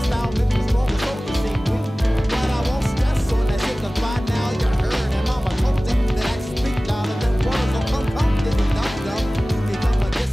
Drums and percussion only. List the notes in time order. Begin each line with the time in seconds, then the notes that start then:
0.12 kick, closed hi-hat
0.32 closed hi-hat
0.51 closed hi-hat
0.70 closed hi-hat
0.89 snare, closed hi-hat
1.09 closed hi-hat
1.28 closed hi-hat
1.47 closed hi-hat
1.66 kick, closed hi-hat
1.86 closed hi-hat
2.05 closed hi-hat
2.24 closed hi-hat
2.43 snare, closed hi-hat
2.63 closed hi-hat
2.82 closed hi-hat
3.01 closed hi-hat
3.20 kick, closed hi-hat
3.58 closed hi-hat
3.78 closed hi-hat
3.97 snare, closed hi-hat
4.35 closed hi-hat
4.55 closed hi-hat
4.73 kick, closed hi-hat
5.12 kick, closed hi-hat
5.32 closed hi-hat
5.51 snare, closed hi-hat
5.89 closed hi-hat
6.08 closed hi-hat
6.27 kick, closed hi-hat
6.47 closed hi-hat
6.66 closed hi-hat
6.85 closed hi-hat
7.04 snare, closed hi-hat
7.24 closed hi-hat
7.43 closed hi-hat
7.62 closed hi-hat
7.81 kick, closed hi-hat
8.01 closed hi-hat
8.20 closed hi-hat
8.39 closed hi-hat
8.59 snare, closed hi-hat
8.78 closed hi-hat
8.97 closed hi-hat
9.16 closed hi-hat
9.35 kick, closed hi-hat
9.74 closed hi-hat
9.93 closed hi-hat